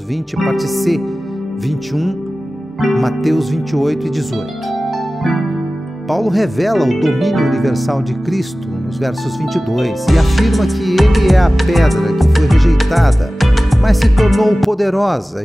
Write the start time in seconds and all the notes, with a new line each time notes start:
0.36 E3 G3 C4
0.41 G4
2.79 D3 A3 B3
2.84 G4
4.33 E5
4.48 F5
4.63 G5
4.93 A5
5.21 D3 F3 B3
5.26 G3 E4
6.75 B3 G4
6.91 A4
7.05 D4 B4
7.21 D5
7.33 C3 A3 B3
7.38 E4
9.18 A5
9.48 E5
9.78 C5
10.07 C2 D#3 G3 C4 G4, kick, crash, shaker
10.14 E3
10.38 finger snap, cross-stick, shaker
10.53 D2, shaker
10.69 shaker
10.98 C2 D#3 G3 C4 A4, finger snap, kick, cross-stick, shaker
11.05 E3
11.15 finger snap, cross-stick, shaker
11.29 C2, kick, shaker
11.59 finger snap, cross-stick, shaker
11.74 A1 E3 G3 C4 G4, shaker
11.91 shaker
12.21 D2, shaker
12.35 finger snap, cross-stick, shaker
12.50 G1 G3 B3 D4 A4, kick, shaker
12.80 finger snap, cross-stick, shaker
12.96 A1, shaker
13.12 shaker
13.41 B1 G3 B3 D4 B4, finger snap, kick, cross-stick, shaker
13.57 finger snap, cross-stick, shaker
13.71 A1, kick, shaker
14.02 finger snap, kick, cross-stick, shaker
14.17 A1 G3 B3 D4 A4, shaker
14.33 shaker